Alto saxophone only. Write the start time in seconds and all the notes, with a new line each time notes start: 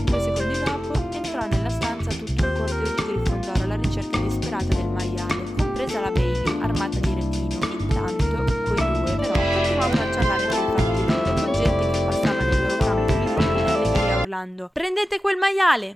0.13 D5
0.40 C5
0.69 A4
0.99 F4
1.28 E4
2.43 C5
2.72 A#4
3.01 A4
3.29 F4
3.58 D#4
5.60 G4
5.90 A4
6.18 B4
6.47 D4
7.90 A4
8.21 A#4
8.50 A#4
8.81 E5
9.19 D5
9.88 B4
9.94 C5
10.53 A4
11.10 E5
11.47 D5
12.25 C5
12.81 A4
13.38 E5
13.76 D5